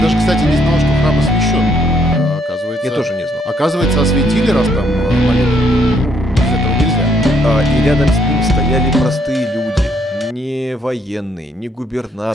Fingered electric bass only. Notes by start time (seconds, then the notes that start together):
0.00 A1
0.42 D1
1.29 A1
1.70 E1
3.83 F#1
4.24 A1
4.68 B0
5.09 B0
5.96 B0
6.37 B0
6.81 A1
7.23 D1
8.08 A1
8.50 E1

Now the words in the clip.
даже, кстати, не знал, что храм освящен, а, оказывается. Я тоже не знал. Оказывается, осветили, раз там э, молебен был. Ну, без этого нельзя. А, и рядом с ним стояли простые люди, не военные, не губернаторы.